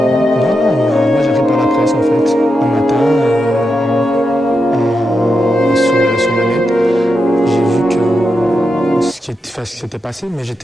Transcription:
0, 0, Header, 1, 5, 480
1, 0, Start_track
1, 0, Tempo, 1039861
1, 424, Time_signature, 4, 2, 24, 8
1, 3310, Tempo, 1081081
1, 3790, Tempo, 1162791
1, 4149, End_track
2, 0, Start_track
2, 0, Title_t, "French horn"
2, 0, Program_c, 0, 60
2, 0, Note_on_c, 0, 75, 106
2, 422, Note_on_c, 0, 73, 120
2, 429, Note_off_c, 0, 75, 0
2, 662, Note_off_c, 0, 73, 0
2, 664, Note_on_c, 0, 72, 106
2, 909, Note_on_c, 0, 70, 96
2, 916, Note_off_c, 0, 72, 0
2, 1144, Note_on_c, 0, 68, 106
2, 1151, Note_off_c, 0, 70, 0
2, 1383, Note_on_c, 0, 70, 112
2, 1390, Note_off_c, 0, 68, 0
2, 1621, Note_on_c, 0, 73, 99
2, 1628, Note_off_c, 0, 70, 0
2, 2101, Note_off_c, 0, 73, 0
2, 2347, Note_on_c, 0, 72, 127
2, 3080, Note_on_c, 0, 70, 99
2, 3087, Note_off_c, 0, 72, 0
2, 3306, Note_on_c, 0, 68, 100
2, 3313, Note_off_c, 0, 70, 0
2, 3544, Note_on_c, 0, 66, 93
2, 3550, Note_off_c, 0, 68, 0
2, 3793, Note_on_c, 0, 65, 94
2, 3799, Note_off_c, 0, 66, 0
2, 4149, Note_off_c, 0, 65, 0
2, 4149, End_track
3, 0, Start_track
3, 0, Title_t, "French horn"
3, 0, Program_c, 1, 60
3, 0, Note_on_c, 1, 60, 87
3, 174, Note_off_c, 1, 60, 0
3, 177, Note_on_c, 1, 63, 94
3, 1380, Note_on_c, 1, 61, 77
3, 1387, Note_off_c, 1, 63, 0
3, 1740, Note_off_c, 1, 61, 0
3, 1852, Note_on_c, 1, 58, 74
3, 2084, Note_on_c, 1, 65, 84
3, 2091, Note_off_c, 1, 58, 0
3, 2326, Note_on_c, 1, 63, 92
3, 2333, Note_off_c, 1, 65, 0
3, 2574, Note_on_c, 1, 61, 80
3, 2581, Note_off_c, 1, 63, 0
3, 2812, Note_on_c, 1, 58, 73
3, 2819, Note_off_c, 1, 61, 0
3, 3059, Note_on_c, 1, 60, 78
3, 3065, Note_off_c, 1, 58, 0
3, 3306, Note_on_c, 1, 61, 73
3, 3313, Note_off_c, 1, 60, 0
3, 3777, Note_off_c, 1, 61, 0
3, 3779, Note_on_c, 1, 63, 73
3, 4020, Note_on_c, 1, 61, 63
3, 4027, Note_off_c, 1, 63, 0
3, 4149, Note_off_c, 1, 61, 0
3, 4149, End_track
4, 0, Start_track
4, 0, Title_t, "French horn"
4, 0, Program_c, 2, 60
4, 0, Note_on_c, 2, 57, 81
4, 402, Note_off_c, 2, 57, 0
4, 421, Note_on_c, 2, 58, 78
4, 892, Note_off_c, 2, 58, 0
4, 904, Note_on_c, 2, 58, 80
4, 1376, Note_off_c, 2, 58, 0
4, 1386, Note_on_c, 2, 58, 79
4, 2264, Note_off_c, 2, 58, 0
4, 2343, Note_on_c, 2, 54, 82
4, 4149, Note_off_c, 2, 54, 0
4, 4149, End_track
5, 0, Start_track
5, 0, Title_t, "French horn"
5, 0, Program_c, 3, 60
5, 0, Note_on_c, 3, 48, 77
5, 421, Note_off_c, 3, 48, 0
5, 424, Note_on_c, 3, 49, 89
5, 2260, Note_off_c, 3, 49, 0
5, 2338, Note_on_c, 3, 46, 87
5, 4149, Note_off_c, 3, 46, 0
5, 4149, End_track
0, 0, End_of_file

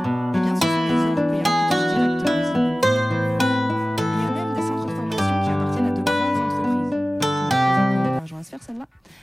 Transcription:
0, 0, Header, 1, 3, 480
1, 0, Start_track
1, 0, Key_signature, 1, "minor"
1, 0, Tempo, 560748
1, 514, Time_signature, 4, 2, 24, 8
1, 2914, Tempo, 589971
1, 5314, Tempo, 567644
1, 6868, End_track
2, 0, Start_track
2, 0, Title_t, "Bouzouki"
2, 0, Program_c, 0, 25
2, 0, Note_on_c, 0, 62, 60
2, 243, Note_off_c, 0, 62, 0
2, 526, Note_on_c, 0, 64, 101
2, 961, Note_off_c, 0, 64, 0
2, 1242, Note_on_c, 0, 68, 82
2, 1461, Note_off_c, 0, 68, 0
2, 1465, Note_on_c, 0, 66, 76
2, 1940, Note_on_c, 0, 64, 67
2, 1953, Note_off_c, 0, 66, 0
2, 2393, Note_off_c, 0, 64, 0
2, 2420, Note_on_c, 0, 72, 87
2, 2909, Note_off_c, 0, 72, 0
2, 2912, Note_on_c, 0, 71, 81
2, 3377, Note_off_c, 0, 71, 0
2, 3380, Note_on_c, 0, 69, 68
2, 4071, Note_off_c, 0, 69, 0
2, 4307, Note_on_c, 0, 69, 48
2, 4356, Note_off_c, 0, 69, 0
2, 4360, Note_on_c, 0, 67, 63
2, 5081, Note_on_c, 0, 71, 80
2, 5103, Note_off_c, 0, 67, 0
2, 5769, Note_off_c, 0, 71, 0
2, 6049, Note_on_c, 0, 69, 85
2, 6286, Note_off_c, 0, 69, 0
2, 6289, Note_on_c, 0, 67, 78
2, 6868, Note_off_c, 0, 67, 0
2, 6868, End_track
3, 0, Start_track
3, 0, Title_t, "Nylon-string guitar"
3, 0, Program_c, 1, 24
3, 35, Note_on_c, 1, 47, 48
3, 269, Note_off_c, 1, 47, 0
3, 290, Note_on_c, 1, 54, 47
3, 515, Note_off_c, 1, 54, 0
3, 531, Note_on_c, 1, 52, 66
3, 762, Note_on_c, 1, 59, 57
3, 986, Note_off_c, 1, 59, 0
3, 1000, Note_on_c, 1, 62, 58
3, 1222, Note_off_c, 1, 62, 0
3, 1231, Note_on_c, 1, 59, 47
3, 1452, Note_off_c, 1, 59, 0
3, 1456, Note_on_c, 1, 62, 52
3, 1674, Note_off_c, 1, 62, 0
3, 1677, Note_on_c, 1, 59, 46
3, 1918, Note_off_c, 1, 59, 0
3, 1921, Note_on_c, 1, 62, 51
3, 2166, Note_off_c, 1, 62, 0
3, 2181, Note_on_c, 1, 59, 47
3, 2399, Note_off_c, 1, 52, 0
3, 2418, Note_off_c, 1, 59, 0
3, 2421, Note_on_c, 1, 45, 55
3, 2658, Note_on_c, 1, 52, 43
3, 2900, Note_off_c, 1, 52, 0
3, 2904, Note_on_c, 1, 60, 45
3, 3135, Note_off_c, 1, 60, 0
3, 3151, Note_on_c, 1, 64, 41
3, 3379, Note_off_c, 1, 64, 0
3, 3384, Note_on_c, 1, 52, 47
3, 3615, Note_off_c, 1, 52, 0
3, 3620, Note_on_c, 1, 60, 42
3, 3855, Note_off_c, 1, 60, 0
3, 3869, Note_on_c, 1, 64, 41
3, 4101, Note_off_c, 1, 64, 0
3, 4112, Note_on_c, 1, 52, 42
3, 4313, Note_off_c, 1, 45, 0
3, 4344, Note_off_c, 1, 52, 0
3, 4356, Note_on_c, 1, 43, 50
3, 4588, Note_on_c, 1, 50, 48
3, 4825, Note_off_c, 1, 50, 0
3, 4833, Note_on_c, 1, 59, 47
3, 5068, Note_off_c, 1, 59, 0
3, 5075, Note_on_c, 1, 62, 48
3, 5307, Note_off_c, 1, 62, 0
3, 5313, Note_on_c, 1, 50, 49
3, 5551, Note_off_c, 1, 50, 0
3, 5555, Note_on_c, 1, 59, 41
3, 5786, Note_off_c, 1, 59, 0
3, 5789, Note_on_c, 1, 62, 43
3, 6028, Note_off_c, 1, 62, 0
3, 6031, Note_on_c, 1, 50, 49
3, 6251, Note_off_c, 1, 43, 0
3, 6268, Note_off_c, 1, 50, 0
3, 6287, Note_on_c, 1, 48, 58
3, 6509, Note_on_c, 1, 55, 49
3, 6743, Note_on_c, 1, 60, 49
3, 6744, Note_off_c, 1, 55, 0
3, 6868, Note_off_c, 1, 48, 0
3, 6868, Note_off_c, 1, 60, 0
3, 6868, End_track
0, 0, End_of_file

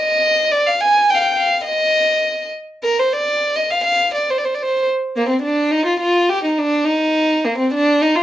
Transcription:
0, 0, Header, 1, 2, 480
1, 0, Start_track
1, 0, Tempo, 574713
1, 444, Time_signature, 2, 2, 24, 8
1, 6869, End_track
2, 0, Start_track
2, 0, Title_t, "Violin"
2, 0, Program_c, 0, 40
2, 0, Note_on_c, 0, 75, 91
2, 430, Note_on_c, 0, 74, 85
2, 443, Note_off_c, 0, 75, 0
2, 555, Note_on_c, 0, 77, 74
2, 568, Note_off_c, 0, 74, 0
2, 671, Note_on_c, 0, 80, 83
2, 683, Note_off_c, 0, 77, 0
2, 919, Note_on_c, 0, 79, 83
2, 932, Note_off_c, 0, 80, 0
2, 953, Note_on_c, 0, 77, 77
2, 966, Note_off_c, 0, 79, 0
2, 969, Note_on_c, 0, 79, 79
2, 981, Note_off_c, 0, 77, 0
2, 1015, Note_off_c, 0, 79, 0
2, 1020, Note_on_c, 0, 79, 76
2, 1138, Note_off_c, 0, 79, 0
2, 1143, Note_on_c, 0, 77, 73
2, 1368, Note_off_c, 0, 77, 0
2, 1373, Note_on_c, 0, 75, 91
2, 2077, Note_off_c, 0, 75, 0
2, 2365, Note_on_c, 0, 70, 83
2, 2498, Note_on_c, 0, 72, 65
2, 2510, Note_off_c, 0, 70, 0
2, 2614, Note_on_c, 0, 74, 82
2, 2626, Note_off_c, 0, 72, 0
2, 2973, Note_on_c, 0, 75, 68
2, 2985, Note_off_c, 0, 74, 0
2, 3095, Note_on_c, 0, 77, 82
2, 3108, Note_off_c, 0, 75, 0
2, 3202, Note_off_c, 0, 77, 0
2, 3207, Note_on_c, 0, 77, 82
2, 3431, Note_off_c, 0, 77, 0
2, 3462, Note_on_c, 0, 74, 67
2, 3594, Note_on_c, 0, 72, 67
2, 3606, Note_off_c, 0, 74, 0
2, 3656, Note_on_c, 0, 74, 61
2, 3668, Note_off_c, 0, 72, 0
2, 3713, Note_on_c, 0, 72, 54
2, 3726, Note_off_c, 0, 74, 0
2, 3794, Note_on_c, 0, 74, 56
2, 3807, Note_off_c, 0, 72, 0
2, 3863, Note_on_c, 0, 72, 75
2, 3875, Note_off_c, 0, 74, 0
2, 4061, Note_off_c, 0, 72, 0
2, 4312, Note_on_c, 0, 58, 81
2, 4409, Note_off_c, 0, 58, 0
2, 4414, Note_on_c, 0, 60, 61
2, 4523, Note_off_c, 0, 60, 0
2, 4531, Note_on_c, 0, 62, 76
2, 4771, Note_on_c, 0, 63, 85
2, 4784, Note_off_c, 0, 62, 0
2, 4884, Note_off_c, 0, 63, 0
2, 4889, Note_on_c, 0, 65, 69
2, 5001, Note_off_c, 0, 65, 0
2, 5012, Note_on_c, 0, 65, 76
2, 5254, Note_on_c, 0, 67, 85
2, 5267, Note_off_c, 0, 65, 0
2, 5371, Note_off_c, 0, 67, 0
2, 5379, Note_on_c, 0, 63, 64
2, 5500, Note_on_c, 0, 62, 81
2, 5513, Note_off_c, 0, 63, 0
2, 5721, Note_on_c, 0, 63, 88
2, 5733, Note_off_c, 0, 62, 0
2, 6219, Note_on_c, 0, 58, 76
2, 6231, Note_off_c, 0, 63, 0
2, 6325, Note_off_c, 0, 58, 0
2, 6330, Note_on_c, 0, 60, 68
2, 6440, Note_off_c, 0, 60, 0
2, 6466, Note_on_c, 0, 62, 89
2, 6695, Note_on_c, 0, 63, 89
2, 6708, Note_off_c, 0, 62, 0
2, 6810, Note_on_c, 0, 65, 83
2, 6822, Note_off_c, 0, 63, 0
2, 6869, Note_off_c, 0, 65, 0
2, 6869, End_track
0, 0, End_of_file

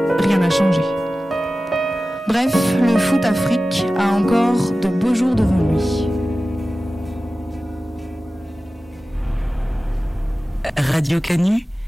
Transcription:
0, 0, Header, 1, 2, 480
1, 0, Start_track
1, 0, Key_signature, 5, "minor"
1, 0, Tempo, 808625
1, 1259, Time_signature, 4, 2, 24, 8
1, 1259, Tempo, 837989
1, 2219, Tempo, 882353
1, 5904, End_track
2, 0, Start_track
2, 0, Title_t, "Grand piano"
2, 0, Program_c, 0, 0
2, 0, Control_c, 0, 64, 127
2, 0, Note_on_c, 0, 52, 45
2, 0, Note_on_c, 0, 56, 43
2, 0, Note_on_c, 0, 61, 53
2, 0, Note_on_c, 0, 70, 79
2, 0, Note_on_c, 0, 73, 72
2, 0, Note_on_c, 0, 76, 105
2, 57, Note_on_c, 0, 71, 70
2, 66, Note_off_c, 0, 70, 0
2, 279, Note_off_c, 0, 71, 0
2, 299, Note_off_c, 0, 73, 0
2, 299, Note_on_c, 0, 73, 85
2, 752, Note_off_c, 0, 73, 0
2, 777, Note_on_c, 0, 75, 70
2, 1000, Note_off_c, 0, 75, 0
2, 1020, Note_on_c, 0, 75, 78
2, 1234, Note_off_c, 0, 52, 0
2, 1236, Note_off_c, 0, 56, 0
2, 1238, Note_off_c, 0, 61, 0
2, 1265, Control_c, 0, 64, 0
2, 1266, Note_off_c, 0, 76, 0
2, 1376, Control_c, 0, 64, 127
2, 1447, Note_off_c, 0, 75, 0
2, 1456, Note_on_c, 0, 75, 50
2, 1494, Note_on_c, 0, 73, 73
2, 1497, Note_off_c, 0, 75, 0
2, 1497, Note_on_c, 0, 54, 48
2, 1499, Note_on_c, 0, 58, 41
2, 1504, Note_on_c, 0, 61, 49
2, 1737, Note_on_c, 0, 75, 81
2, 1741, Note_off_c, 0, 73, 0
2, 1979, Note_on_c, 0, 73, 66
2, 1983, Note_off_c, 0, 75, 0
2, 2196, Note_off_c, 0, 54, 0
2, 2197, Note_off_c, 0, 58, 0
2, 2199, Note_off_c, 0, 61, 0
2, 2215, Note_on_c, 0, 66, 54
2, 2227, Note_off_c, 0, 73, 0
2, 2457, Note_on_c, 0, 54, 31
2, 2458, Note_on_c, 0, 58, 29
2, 2462, Note_on_c, 0, 61, 36
2, 2666, Note_off_c, 0, 66, 0
2, 2670, Note_off_c, 0, 54, 0
2, 2670, Note_off_c, 0, 58, 0
2, 2672, Note_off_c, 0, 61, 0
2, 3055, Note_on_c, 0, 32, 38
2, 3102, Note_on_c, 0, 39, 35
2, 3148, Note_on_c, 0, 51, 33
2, 3179, Control_c, 0, 64, 0
2, 3194, Note_on_c, 0, 56, 33
2, 3238, Note_on_c, 0, 59, 31
2, 3283, Note_on_c, 0, 68, 39
2, 3288, Control_c, 0, 64, 127
2, 4793, Note_off_c, 0, 32, 0
2, 4841, Note_off_c, 0, 39, 0
2, 4886, Note_off_c, 0, 51, 0
2, 4932, Note_off_c, 0, 56, 0
2, 4977, Note_off_c, 0, 59, 0
2, 5022, Note_off_c, 0, 68, 0
2, 5904, End_track
0, 0, End_of_file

